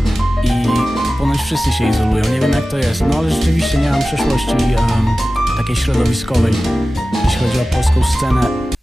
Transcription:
0.00 0.15 E1 medium
0.04 snare medium
0.15 0.45 F1 medium
0.15 kick soft
0.15 ride medium
0.19 0.36 C6 medium
0.37 0.47 D#5 medium
0.46 0.75 A1 medium
0.46 0.65 G5 medium
0.46 kick soft
0.46 hi-hat pedal soft
0.46 ride medium
0.64 1.03 A3 medium
0.64 1.03 C4 medium
0.64 1.03 D#4 medium
0.64 1.03 G4 medium
0.64 ride soft
0.68 0.77 C6 loud
0.75 1.04 A#1 medium
0.75 0.94 D6 medium
0.75 kick soft
0.75 ride medium
0.85 snare soft
0.95 1.07 C6 loud
0.95 snare soft
1.05 1.34 C2 medium
1.05 kick soft
1.05 hi-hat pedal soft
1.05 ride medium
1.09 1.25 B5 medium
1.25 1.35 A#5 medium
1.34 1.63 D2 medium
1.34 kick soft
1.34 ride medium
1.39 1.54 A5 medium
1.55 1.65 A#5 loud
1.64 1.93 D#2 medium
1.64 kick soft
1.64 hi-hat pedal soft
1.64 ride medium
1.69 1.84 G#5 medium
1.82 1.92 A3 medium
1.82 1.93 C4 medium
1.82 1.93 D#4 medium
1.82 1.93 F#4 medium
1.82 1.95 G5 medium
1.93 2.22 D2 medium
1.93 2.13 F#5 medium
1.93 kick soft
1.93 ride medium
2.12 2.23 A4 medium
2.12 kick soft
2.23 2.52 F#2 medium
2.23 2.43 C5 medium
2.23 kick soft
2.23 hi-hat pedal medium
2.23 ride medium
2.41 2.51 A#3 medium
2.41 2.52 D4 medium
2.41 2.51 F4 medium
2.41 2.51 A4 medium
2.41 2.53 D#5 loud
2.41 ride soft
2.52 2.81 G2 medium
2.52 2.98 D5 medium
2.52 kick soft
2.52 ride medium
2.82 3.11 F2 medium
2.82 kick soft
2.82 snare soft
2.82 hi-hat pedal medium
2.82 ride medium
3.00 3.11 A#3 medium
3.00 3.11 D4 medium
3.00 3.11 F4 medium
3.00 3.11 A4 medium
3.00 kick medium
3.12 3.22 D#2 medium
3.12 kick soft
3.12 ride medium
3.22 3.31 D2 medium
3.30 3.41 A#1 medium
3.30 3.40 A#3 medium
3.30 3.40 D4 medium
3.30 3.41 F4 medium
3.30 3.41 G4 medium
3.41 3.70 D2 medium
3.41 kick soft
3.41 hi-hat pedal soft
3.41 ride medium
3.59 3.72 D#5 medium
3.59 snare soft
3.59 ride soft
3.71 3.99 C2 medium
3.71 kick soft
3.71 ride medium
3.76 3.91 E5 medium
3.81 snare soft
3.91 4.02 F5 loud
3.91 snare soft
4.00 4.29 A#1 medium
4.00 kick soft
4.00 hi-hat pedal medium
4.00 ride medium
4.05 4.20 G5 medium
4.18 4.28 A#3 medium
4.18 4.28 D4 medium
4.18 4.29 E4 medium
4.18 4.29 G4 medium
4.18 4.30 A5 medium
4.18 snare soft
4.18 ride soft
4.30 4.58 G1 medium
4.30 4.48 A#5 medium
4.30 kick soft
4.30 ride medium
4.47 4.58 A#3 medium
4.47 4.58 D4 medium
4.47 4.58 E4 medium
4.47 4.58 G4 medium
4.47 4.60 D5 medium
4.59 4.87 E1 medium
4.59 4.78 G5 medium
4.59 kick soft
4.59 hi-hat pedal soft
4.59 ride medium
4.77 4.88 A#5 loud
4.77 ride soft
4.88 5.17 F1 medium
4.88 5.07 A5 medium
4.88 kick soft
4.88 ride medium
5.07 5.18 A#5 loud
5.18 5.46 G1 medium
5.18 5.36 C6 medium
5.18 kick soft
5.18 hi-hat pedal medium
5.18 ride medium
5.36 5.47 D6 loud
5.47 5.76 A1 medium
5.47 5.60 D#6 loud
5.47 kick soft
5.47 ride medium
5.76 6.05 C2 medium
5.76 kick soft
5.76 hi-hat pedal medium
5.76 ride medium
5.93 6.05 A#3 medium
5.93 6.05 D4 medium
5.93 6.05 F4 medium
5.93 6.05 A4 medium
5.93 ride soft
6.05 6.34 G2 medium
6.05 kick soft
6.05 ride medium
6.34 6.64 F2 medium
6.34 6.52 A#3 medium
6.34 6.52 D4 medium
6.34 6.52 F4 medium
6.34 6.52 A4 medium
6.34 kick soft
6.34 hi-hat pedal medium
6.34 ride medium
6.52 snare medium
6.52 ride soft
6.64 6.93 C2 medium
6.64 6.81 A#3 medium
6.64 6.81 D4 medium
6.64 6.81 E4 medium
6.64 6.81 G4 medium
6.64 kick soft
6.64 ride medium
6.94 7.23 G2 medium
6.94 7.13 A#5 medium
6.94 hi-hat pedal medium
7.12 7.25 G#5 loud
7.12 snare medium
7.24 7.53 F2 medium
7.24 7.43 A5 medium
7.24 kick medium
7.24 crash medium
7.35 snare soft
7.44 7.54 C5 medium
7.44 snare soft
7.54 7.82 D#2 medium
7.54 kick soft
7.54 hi-hat pedal medium
7.54 ride medium
7.58 7.73 D#5 medium
7.72 7.84 G5 medium
7.72 kick medium
7.72 ride medium
7.83 8.12 D2 medium
7.83 8.02 A5 medium
7.83 kick soft
8.01 8.13 A#5 medium
8.01 kick medium
8.13 8.41 C2 medium
8.13 8.31 C6 medium
8.13 kick soft
8.13 hi-hat pedal medium
8.13 ride medium
8.30 8.69 D6 medium
8.30 kick medium
8.42 8.59 A#1 medium
8.42 8.75 G#3 medium
8.42 8.75 C4 medium
8.42 8.75 D4 medium
8.42 8.75 F4 medium
8.42 kick soft
8.42 ride medium
8.59 muted upright bass stroke soft
8.72 8.75 C2 medium
8.72 kick soft
8.72 hi-hat pedal medium
8.72 ride medium

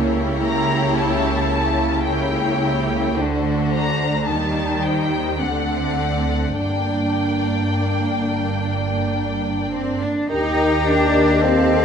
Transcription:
0.00 3.13 C#2 soft
0.00 3.13 C#3 soft
0.00 2.03 A#3 soft
0.00 2.05 E4 soft
0.00 2.06 G4 soft
0.00 2.06 C#5 soft
0.43 0.94 A#5 medium
0.98 2.07 A5 medium
2.06 3.15 A#3 soft
2.06 3.15 E4 soft
2.06 3.15 G4 soft
2.06 3.15 C#5 soft
2.06 3.14 G5 soft
3.17 4.25 D2 soft
3.17 4.25 D3 soft
3.17 4.27 A3 soft
3.17 4.28 D4 soft
3.17 4.28 F#4 soft
3.17 4.27 C5 soft
3.72 4.24 A#5 soft
4.27 5.41 D#2 soft
4.27 5.41 D#3 soft
4.27 5.41 G3 soft
4.27 5.41 D#4 soft
4.27 5.38 G4 soft
4.27 4.84 A#4 soft
4.27 4.84 A5 soft
4.83 5.40 C5 soft
4.83 5.40 G5 soft
5.40 6.59 D2 soft
5.40 6.59 D3 soft
5.40 6.59 A3 soft
5.40 6.59 C4 soft
5.40 6.57 D4 soft
5.40 6.58 D5 soft
5.40 6.59 F#5 soft
6.59 10.05 G1 soft
6.59 9.67 G2 soft
6.59 10.09 A#3 soft
6.59 10.05 D4 soft
6.59 10.06 D4 soft
6.59 10.05 D5 soft
6.59 9.67 G5 soft
9.71 9.99 C4 soft
10.01 10.30 D4 soft
10.29 11.84 D#2 soft
10.29 11.84 D#3 soft
10.29 10.85 D#4 medium
10.29 11.84 G4 soft
10.29 11.38 G4 soft
10.29 11.38 A#4 soft
10.29 11.84 D#5 soft
10.29 11.84 G5 soft
10.29 11.38 G5 soft
10.29 11.38 A#5 soft
10.87 11.42 D4 medium
11.41 11.84 C4 medium
11.41 11.84 A4 soft
11.41 11.84 C5 soft
11.41 11.84 F5 soft
11.41 11.84 A5 soft

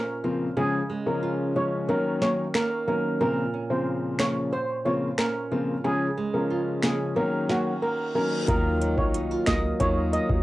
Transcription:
0.00 0.56 A#2 medium
0.00 1.55 C#4 medium
0.00 0.23 F4 medium
0.00 0.38 A#4 medium
0.00 0.64 C5 medium
0.24 0.46 C#3 medium
0.24 0.46 F3 medium
0.24 0.46 A#3 medium
0.24 0.46 C4 medium
0.24 0.64 F4 medium
0.57 0.79 C#3 medium
0.57 1.95 C#3 medium
0.57 0.79 F3 medium
0.57 0.79 G#3 medium
0.57 0.79 C#4 loud
0.57 0.68 G#4 loud
0.90 1.95 G#3 medium
1.06 1.52 C#3 medium
1.06 1.52 F3 medium
1.06 1.52 G#3 medium
1.06 1.52 C#4 medium
1.06 1.29 A#4 medium
1.23 1.95 F4 medium
1.56 1.86 C#3 medium
1.56 1.86 F3 medium
1.56 1.86 G#3 medium
1.56 2.21 C#4 medium
1.56 1.86 C#4 medium
1.56 1.79 C#5 medium
1.88 2.19 D#3 medium
1.88 3.27 D#3 medium
1.88 2.19 F#3 medium
1.88 2.19 A#3 medium
1.88 2.19 C#4 medium
1.88 2.00 A#4 medium
2.21 2.43 D#3 medium
2.21 2.43 F#3 medium
2.21 2.44 A#3 medium
2.21 2.87 C#4 medium
2.21 2.44 C#4 medium
2.21 2.33 C#5 medium
2.21 snare medium
2.54 4.56 A#3 medium
2.54 2.66 A#4 medium
2.54 finger snap medium
2.54 snare loud
2.88 3.18 D#3 medium
2.88 3.18 F#3 medium
2.88 3.18 A#3 medium
2.88 3.53 C#4 medium
2.88 3.18 C#4 medium
2.88 2.99 A#4 medium
3.20 5.84 A#2 medium
3.20 3.42 C#3 medium
3.20 3.42 F3 medium
3.20 3.42 A#3 medium
3.20 3.43 C4 loud
3.20 3.32 A#4 medium
3.54 5.18 C#4 medium
3.70 4.15 C#3 medium
3.70 4.16 F3 medium
3.70 4.16 A#3 medium
3.70 4.16 C4 medium
3.70 3.93 C5 medium
4.19 4.50 C#3 medium
4.19 4.50 F3 medium
4.19 4.50 A#3 medium
4.19 4.50 C#4 medium
4.19 4.85 F4 medium
4.19 4.42 C#5 medium
4.19 finger snap medium
4.19 snare loud
4.53 5.91 C5 medium
4.53 4.64 C5 medium
4.85 5.07 C#3 medium
4.85 5.07 F3 medium
4.85 5.07 A#3 medium
4.85 5.07 C4 medium
4.85 5.50 F4 medium
4.85 4.97 C#5 medium
5.18 6.83 C#4 medium
5.18 5.65 A#4 medium
5.18 finger snap medium
5.18 snare loud
5.51 5.73 C#3 medium
5.51 5.73 F3 medium
5.51 5.73 A#3 medium
5.51 5.73 C4 medium
5.51 5.91 F4 medium
5.84 6.06 C#3 medium
5.84 7.23 C#3 medium
5.84 6.06 F3 medium
5.84 6.06 G#3 medium
5.84 6.06 C#4 loud
5.84 5.96 G#4 loud
6.17 7.23 G#3 medium
6.34 6.79 C#3 medium
6.34 6.79 F3 medium
6.34 6.79 G#3 medium
6.34 6.80 C#4 medium
6.34 6.56 A#4 medium
6.50 7.23 F4 medium
6.83 7.14 C#3 medium
6.83 7.14 F3 medium
6.83 7.14 G#3 medium
6.83 7.23 C#4 medium
6.83 7.14 C#4 medium
6.83 7.06 G#4 medium
6.83 finger snap medium
6.83 snare loud
7.16 7.47 D#3 medium
7.16 8.48 D#3 medium
7.16 7.47 F#3 medium
7.16 7.47 A#3 medium
7.16 7.47 C#4 loud
7.16 7.27 A#4 medium
7.16 reverse cymbal medium
7.49 7.71 D#3 medium
7.49 7.71 F#3 medium
7.49 7.71 A#3 medium
7.49 8.14 C#4 medium
7.49 7.71 C#4 medium
7.49 7.60 F#4 medium
7.49 snare medium
7.82 8.81 A#3 medium
7.82 7.94 A#4 medium
8.15 8.45 D#3 medium
8.15 8.46 F#3 medium
8.15 8.46 A#3 medium
8.15 8.55 C#4 medium
8.15 8.46 C#4 medium
8.15 8.26 A#4 medium
8.48 8.99 D#2 loud
8.48 10.43 D#3 medium
8.48 8.94 F#3 medium
8.48 8.94 A#3 medium
8.48 8.94 D#4 medium
8.48 8.94 F4 loud
8.48 8.59 A#4 medium
8.48 kick loud
8.48 closed hi-hat medium
8.48 impact medium
8.81 9.79 F#3 medium
8.81 closed hi-hat medium
8.97 9.36 C2 loud
8.97 9.43 F#3 medium
8.97 9.43 A#3 medium
8.97 9.43 D#4 medium
8.97 9.43 F4 medium
8.97 9.20 C#5 medium
8.97 kick medium
9.14 9.31 D#4 medium
9.14 closed hi-hat medium
9.31 10.43 F4 medium
9.46 9.73 C#2 loud
9.46 9.77 F#3 medium
9.46 9.77 A#3 medium
9.46 10.13 A#3 medium
9.46 9.77 D#4 medium
9.46 9.78 F4 medium
9.46 9.69 D#5 medium
9.46 finger snap medium
9.46 kick loud
9.46 snare loud
9.46 closed hi-hat medium
9.80 10.18 D#2 loud
9.80 10.25 F#3 medium
9.80 10.43 F#3 medium
9.80 10.25 A#3 medium
9.80 10.26 D#4 medium
9.80 10.26 F4 loud
9.80 9.91 C#5 medium
9.80 kick medium
9.80 closed hi-hat medium
10.13 10.43 A#3 medium
10.13 10.24 D#5 medium
10.13 closed hi-hat medium
10.29 10.42 D#2 loud
10.29 10.43 F#3 medium
10.29 10.43 A#3 medium
10.29 10.43 D#4 medium
10.29 10.43 F4 medium
10.29 kick medium

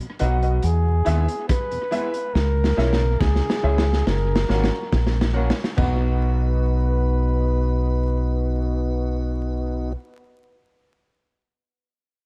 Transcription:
0.00 closed hi-hat medium
0.19 0.58 B1 medium
0.19 0.35 F#3 medium
0.19 0.28 B3 medium
0.19 0.35 B3 medium
0.19 0.28 D#4 medium
0.19 0.35 D#4 medium
0.19 0.39 F#4 medium
0.19 0.28 F#4 medium
0.19 0.66 F#4 medium
0.19 0.39 B4 medium
0.19 0.39 D#5 medium
0.19 0.39 F#5 loud
0.19 closed hi-hat medium
0.42 0.60 F#4 medium
0.42 0.60 B4 medium
0.42 0.60 D#5 medium
0.42 0.60 F#5 medium
0.42 closed hi-hat soft
0.62 1.01 E2 loud
0.62 1.48 G#4 loud
0.62 closed hi-hat medium
0.85 0.93 E2 medium
0.85 0.93 B2 medium
1.05 1.26 D#2 medium
1.05 1.21 G#3 medium
1.05 1.14 G#3 medium
1.05 1.14 B3 medium
1.05 1.21 B3 medium
1.05 1.24 E4 medium
1.05 1.14 E4 medium
1.05 1.21 E4 medium
1.05 1.25 G#4 medium
1.05 1.25 B4 medium
1.05 1.25 E5 loud
1.05 cross-stick medium
1.05 closed hi-hat medium
1.28 1.36 B3 medium
1.28 1.36 E4 medium
1.28 closed hi-hat medium
1.49 2.35 B4 loud
1.49 kick loud
1.49 cross-stick loud
1.49 closed hi-hat medium
1.71 1.79 E2 medium
1.71 1.79 B2 medium
1.71 closed hi-hat medium
1.91 2.07 G#3 medium
1.91 2.00 G#3 medium
1.91 2.07 B3 medium
1.91 2.00 B3 medium
1.91 2.10 E4 medium
1.91 2.07 E4 medium
1.91 2.00 E4 medium
1.91 2.10 G#4 medium
1.91 2.11 B4 medium
1.91 2.11 E5 loud
1.91 closed hi-hat medium
2.14 muted clean electric guitar stroke soft
2.14 closed hi-hat medium
2.34 2.73 C#2 loud
2.34 3.21 A#4 loud
2.34 snare medium
2.57 2.65 C#3 medium
2.64 snare medium
2.77 3.16 B1 loud
2.77 2.92 G#3 medium
2.77 2.86 G#3 medium
2.77 2.86 C#4 medium
2.77 2.93 C#4 loud
2.77 2.96 E4 medium
2.77 2.86 E4 medium
2.77 2.93 E4 medium
2.77 2.96 G#4 medium
2.77 2.97 C#5 medium
2.77 2.97 E5 loud
2.77 snare medium
2.93 snare medium
3.00 3.08 C#3 medium
3.20 3.40 C#2 loud
3.20 4.08 G#4 loud
3.20 kick loud
3.20 snare medium
3.36 snare medium
3.43 3.50 C#3 medium
3.50 snare medium
3.63 4.01 C#2 medium
3.63 3.71 G#3 medium
3.63 3.78 G#3 medium
3.63 3.72 C#4 medium
3.63 3.79 C#4 medium
3.63 3.82 E4 medium
3.63 3.72 E4 medium
3.63 3.79 E4 medium
3.63 3.82 G#4 medium
3.63 3.82 C#5 medium
3.63 3.83 E5 loud
3.78 snare medium
3.93 snare medium
4.06 4.44 F#1 loud
4.06 5.35 A#4 loud
4.06 snare medium
4.28 4.36 F#2 medium
4.28 4.36 C#3 medium
4.36 snare medium
4.48 4.69 G#1 medium
4.48 4.64 A#3 medium
4.48 4.57 A#3 medium
4.48 4.57 C#4 medium
4.48 4.65 C#4 medium
4.48 4.68 F#4 loud
4.48 4.58 F#4 medium
4.48 4.65 F#4 loud
4.48 4.68 A#4 medium
4.48 4.68 C#5 medium
4.48 4.69 F#5 loud
4.48 snare medium
4.64 snare medium
4.71 4.79 C#4 medium
4.71 4.79 F#4 medium
4.92 5.50 A#1 medium
4.92 kick loud
4.92 snare medium
5.07 snare medium
5.14 5.22 F#2 medium
5.14 5.22 C#3 medium
5.21 snare medium
5.33 5.43 A#3 medium
5.33 5.50 A#3 medium
5.33 5.43 C#4 medium
5.33 5.50 C#4 medium
5.33 5.53 F#4 medium
5.33 5.43 F#4 medium
5.33 5.51 F#4 medium
5.33 5.54 A#4 medium
5.33 5.54 C#5 medium
5.33 5.54 F#5 loud
5.50 snare loud
5.58 muted clean electric guitar stroke soft
5.64 snare medium
5.76 9.94 B1 loud
5.76 9.96 B3 medium
5.76 9.92 B3 medium
5.76 9.92 D#4 medium
5.76 9.99 D#4 medium
5.76 9.92 F#4 medium
5.76 9.93 F#4 medium
5.76 9.93 B4 medium
5.76 9.95 B4 loud
5.76 9.93 D#5 medium
5.76 9.93 F#5 medium
5.76 kick loud
5.76 floor tom loud
5.76 splash medium
5.81 10.01 F#4 medium

